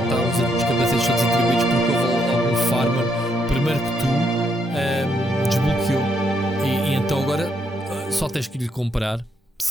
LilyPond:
<<
  \new Staff \with { instrumentName = "Violin section" } { \time 4/4 \key g \minor \tempo 4 = 49 f''2 d''4 f''4 | g''1 | }
  \new Staff \with { instrumentName = "Violin section" } { \time 4/4 \key g \minor <bes' d''>1 | <a' d''>1 | }
  \new Staff \with { instrumentName = "Harp" } { \time 4/4 \key g \minor << { <bes, f' f''>16 f16 f'16 f''16 f'16 d'16 f16 d'16 bes,16 f16 f'16 f''16 f'16 d'16 f16 d'16~ | d'1 | } \\ { r1 | <g, g bes d' g' g''>1 | } >> }
  \new Staff \with { instrumentName = "Viola section" } { \time 4/4 \key g \minor <f f'>1 | <bes g'>1 | }
  \new Staff \with { instrumentName = "Cello section" } { \clef bass \time 4/4 \key g \minor bes,1 | g,1 | }
>>